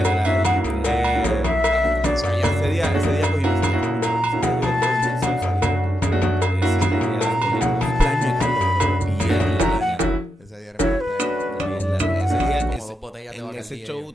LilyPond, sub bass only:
\new Staff \with { instrumentName = "Sub bass" } { \clef bass \time 4/4 \key b \minor \tempo 4 = 151 fis,4. cis,4. b,,4~ | b,,4. fis,4. fis,4~ | fis,4. ais,4. b,4~ | b,4. fis,4. fis,4~ |
fis,4. ais,4. b,4~ | b,4. fis,4. fis,4 | fis,,8 r8 fis,,8 r4. fis,,8 r8 | r4. fis,4. ais,,4 | }